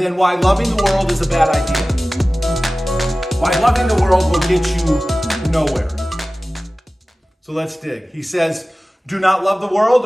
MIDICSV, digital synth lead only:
0, 0, Header, 1, 2, 480
1, 0, Start_track
1, 0, Tempo, 444444
1, 458, Time_signature, 4, 2, 24, 8
1, 10569, End_track
2, 0, Start_track
2, 0, Title_t, "Digital synth lead"
2, 0, Program_c, 0, 84
2, 1419, Note_on_c, 0, 73, 88
2, 1585, Note_off_c, 0, 73, 0
2, 1656, Note_on_c, 0, 76, 94
2, 1753, Note_off_c, 0, 76, 0
2, 1807, Note_on_c, 0, 76, 77
2, 1866, Note_off_c, 0, 76, 0
2, 2617, Note_on_c, 0, 76, 96
2, 2784, Note_off_c, 0, 76, 0
2, 3095, Note_on_c, 0, 73, 91
2, 3192, Note_off_c, 0, 73, 0
2, 3245, Note_on_c, 0, 73, 79
2, 3304, Note_off_c, 0, 73, 0
2, 3725, Note_on_c, 0, 76, 90
2, 3845, Note_off_c, 0, 76, 0
2, 4059, Note_on_c, 0, 78, 87
2, 4154, Note_off_c, 0, 78, 0
2, 4206, Note_on_c, 0, 78, 83
2, 4265, Note_off_c, 0, 78, 0
2, 5259, Note_on_c, 0, 73, 93
2, 5425, Note_off_c, 0, 73, 0
2, 5497, Note_on_c, 0, 76, 89
2, 5593, Note_off_c, 0, 76, 0
2, 5648, Note_on_c, 0, 76, 72
2, 5706, Note_off_c, 0, 76, 0
2, 6458, Note_on_c, 0, 76, 95
2, 6624, Note_off_c, 0, 76, 0
2, 7807, Note_on_c, 0, 76, 89
2, 7926, Note_off_c, 0, 76, 0
2, 8049, Note_on_c, 0, 73, 100
2, 8139, Note_off_c, 0, 73, 0
2, 10569, End_track
0, 0, End_of_file